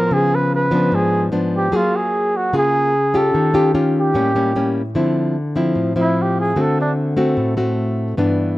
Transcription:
Already playing: nylon-string guitar F3 B3, flugelhorn A#4
0.11 nylon-string guitar C#3, flugelhorn G#4
0.35 flugelhorn B4
0.55 flugelhorn B4
0.71 nylon-string guitar F3 B3 D4
0.92 nylon-string guitar G#2, flugelhorn G#4
1.32 nylon-string guitar F3 B3 D4
1.57 flugelhorn G4
1.72 nylon-string guitar F#3 A#3 F4 G#4, flugelhorn F4
1.96 flugelhorn G#4
2.37 flugelhorn F#4
2.53 nylon-string guitar C#3 A#3 F4 G#4
2.58 flugelhorn G#4
3.14 nylon-string guitar C#4 F4 G4, flugelhorn A4
3.34 nylon-string guitar D#3
3.54 nylon-string guitar C#4 F4 G4
3.75 nylon-string guitar C#4 F4 G4
3.99 flugelhorn G4
4.14 nylon-string guitar A2 G3 A#3 C#4
4.35 nylon-string guitar G3 A#3 C#4
4.56 nylon-string guitar G3 A#3 C#4
4.95 nylon-string guitar D3 F3 C4 E4
5.56 nylon-string guitar F3 C4 E4
5.75 nylon-string guitar A2
5.96 nylon-string guitar F3 C4 E4
6.01 flugelhorn E4
6.22 flugelhorn G4
6.40 flugelhorn G#4
6.56 nylon-string guitar D3 A3 C4 F#4
6.61 flugelhorn A4
6.81 flugelhorn D4
7.17 nylon-string guitar A3 C4 F#4
7.37 nylon-string guitar A2
7.57 nylon-string guitar A3 C4 F#4
8.17 nylon-string guitar G2 E3 B3 D4

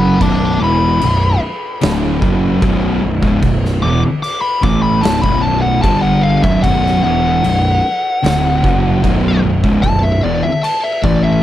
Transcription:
Already playing: picked electric bass F#1, distorted electric guitar F#2 C#3 F#3, lead electric guitar F#5 B5
0.20 picked electric bass B0, distorted electric guitar B1 F#2 B2, lead electric guitar A5 D6, kick, crash
0.60 picked electric bass E1, distorted electric guitar E2 B2 E3
0.64 lead electric guitar B5
1.01 picked electric bass B0, distorted electric guitar B1 F#2, crash
1.81 picked electric bass D1, distorted electric guitar D2 A2 D3, snare, crash
2.22 picked electric bass F#1, distorted electric guitar F#2 C#3 F#3, kick
2.62 picked electric bass B0, distorted electric guitar B1 F#2 B2, kick, crash
3.03 picked electric bass B0, distorted electric guitar B1 F#2
3.22 picked electric bass C#1, distorted electric guitar C#2 G#2, kick
3.42 picked electric bass B0, distorted electric guitar B1 F#2, kick, crash
3.65 snare
3.82 picked electric bass E1, distorted electric guitar E2 B2, lead electric guitar D6
4.23 lead electric guitar D6, crash
4.42 lead electric guitar B5
4.62 picked electric bass A1, distorted electric guitar A2 E3 A3, lead electric guitar D6, kick
4.83 lead electric guitar B5
5.01 picked electric bass C#1, distorted electric guitar C#2 G#2, lead electric guitar A5, crash
5.05 snare
5.22 picked electric bass B0, distorted electric guitar B1 F#2 B2, lead electric guitar B5, kick
5.41 lead electric guitar A5
5.61 lead electric guitar F#5
5.82 picked electric bass G1, distorted electric guitar G2 D3 G3, lead electric guitar A5, kick, crash
6.02 lead electric guitar F#5
6.22 lead electric guitar F5
6.43 picked electric bass B0, distorted electric guitar B1 F#2, lead electric guitar E5, kick
6.63 picked electric bass B0, distorted electric guitar B1 F#2 B2, lead electric guitar F#5, kick, crash
6.86 snare
7.04 picked electric bass E1, distorted electric guitar E2 B2 E3, lead electric guitar F#5
7.43 picked electric bass B0, distorted electric guitar B1 F#2, crash
8.23 picked electric bass D1, distorted electric guitar D2 A2 D3, snare, crash
8.64 picked electric bass F#1, distorted electric guitar F#2 C#3 F#3, kick
9.04 picked electric bass B0, distorted electric guitar B1 F#2 B2, kick, crash
9.43 picked electric bass B0, distorted electric guitar B1 F#2
9.64 picked electric bass C#1, distorted electric guitar C#2 G#2, kick
9.83 picked electric bass B0, distorted electric guitar B1 F#2, lead electric guitar A5, kick, crash
10.03 lead electric guitar E5
10.23 picked electric bass E1, distorted electric guitar E2 B2, lead electric guitar D5
10.44 lead electric guitar E5
10.63 lead electric guitar A5, crash
10.83 lead electric guitar E5
11.03 picked electric bass A1, distorted electric guitar A2 E3 A3, lead electric guitar D5, kick
11.24 lead electric guitar E5

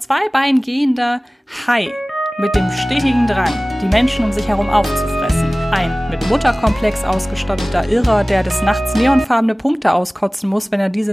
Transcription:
1.86 pedal steel guitar C#5
2.09 pedal steel guitar D#5
2.32 pedal steel guitar D#5
2.54 upright bass B1, steel-string acoustic guitar B2 D#4, pedal steel guitar F#5, kick, ride
2.77 steel-string acoustic guitar B3, pedal steel guitar F#5, ride
2.95 pedal steel guitar F#5
2.99 steel-string acoustic guitar F#3, pedal steel guitar G#5, ride
3.46 steel-string acoustic guitar F#2, pedal steel guitar F#5, snare, ride
3.70 steel-string acoustic guitar D#4
3.92 upright bass F#1, steel-string acoustic guitar F#2 C#4, pedal steel guitar C#5, kick, ride
4.17 steel-string acoustic guitar A#3
4.39 steel-string acoustic guitar F#3, ride
4.61 pedal steel guitar C#5
4.84 steel-string acoustic guitar C#3, pedal steel guitar D#5, snare, ride
5.08 steel-string acoustic guitar C#4, pedal steel guitar D#5
5.29 upright bass E1, steel-string acoustic guitar E3 G#4, pedal steel guitar E5, kick, ride
5.53 steel-string acoustic guitar E4, pedal steel guitar E5, ride
5.76 steel-string acoustic guitar B3, pedal steel guitar F#5, ride
6.21 steel-string acoustic guitar B2, pedal steel guitar E5, snare, ride
6.47 steel-string acoustic guitar G#4
6.67 upright bass F#1, steel-string acoustic guitar F#2 C#4, pedal steel guitar C#5, kick, ride
6.91 steel-string acoustic guitar A#3
7.12 steel-string acoustic guitar F#3, ride
7.45 pedal steel guitar B4
7.58 steel-string acoustic guitar C#3, snare, ride
7.83 steel-string acoustic guitar C#4
8.04 upright bass B1, steel-string acoustic guitar B2 D#4, kick, ride
8.28 steel-string acoustic guitar B3, ride
8.50 steel-string acoustic guitar F#3, pedal steel guitar D#5, ride
8.95 steel-string acoustic guitar F#2, pedal steel guitar D#5, snare, ride
9.19 steel-string acoustic guitar D#4

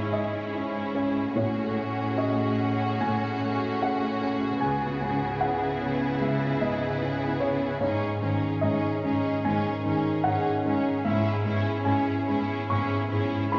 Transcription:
Already playing: cello section G#2, grand piano G#2 G#3 C#4 E4 G#4 E5 F#5 G#5, harp G#2 G#3 C#4 G#4, viola section C#4, violin section E4 G#4
0.12 grand piano G#3 D#5, harp C#4
0.53 grand piano C#4 E4 G#4, harp G#4
0.94 grand piano C#4 C#5, harp C#4
1.35 harp A2, grand piano A2 C#5, cello section A2, viola section C#4, violin section F#4 G#4
1.75 grand piano A3, harp C#4
2.16 grand piano C#4 F#4 G#4 D#5, harp G#4
2.58 grand piano C#4, harp C#4
3.00 grand piano A2 G#5, harp A2
3.41 grand piano A3, harp A3
3.82 grand piano C#4 F#4 G#4 F#5, harp G#4
4.21 grand piano C#4, harp C#4
4.61 grand piano C#2 G#5, harp C#3, cello section C#3, viola section B3, violin section G#4
5.01 grand piano G#2, harp B3
5.41 grand piano C#4 E4 G#4 F#5, violin section E4, harp G#4
5.81 harp B3, grand piano C#4
6.21 grand piano C#2 E5, harp G#3
6.61 grand piano G#2 D#5, harp B3
7.02 grand piano C#4 E4 G#4, harp G#4
7.40 harp B3, grand piano C#4 C#5
7.81 grand piano G#2 C#5, cello section G#2, harp G#2, viola section C#4, violin section D#4 G#4
8.21 cello section G#2, grand piano D#3, viola section C#4, harp C#4, violin section D#4 G#4
8.61 cello section G#2, grand piano C#4 D#4 G#4 D#5, viola section C#4, violin section D#4 G#4, harp G#4
9.03 cello section G#2, viola section C#4, grand piano C#4, harp C#4, violin section D#4 G#4
9.44 grand piano G#2 G#5, cello section G#2, harp D#3, viola section C#4, violin section D#4 G#4
9.85 cello section G#2, grand piano D#3, viola section C#4, harp C#4, violin section D#4 G#4
10.24 cello section G#2, viola section C#4, grand piano C#4 D#4 G#4 F#5, violin section D#4 G#4, harp G#4
10.65 cello section G#2, viola section C#4, harp C#4, grand piano C#4, violin section D#4 G#4
11.05 cello section G#2, grand piano G#2 E5, harp G#2, viola section C#4, violin section E4 G#4
11.44 cello section G#2, grand piano G#3, harp B3, viola section C#4, violin section E4 G#4
11.84 cello section G#2, viola section C#4, grand piano C#4 E4 G#4 G#5, violin section E4 G#4, harp G#4
12.27 cello section G#2, harp B3, viola section C#4, grand piano C#4, violin section E4 G#4
12.70 cello section G#2, grand piano G#2 C#6, harp G#3, viola section C#4, violin section E4 G#4
13.10 cello section G#2, grand piano G#3, harp B3, viola section C#4, violin section E4 G#4
13.52 cello section G#2, viola section C#4, grand piano C#4 E4 G#4 B5, violin section E4 G#4, harp G#4

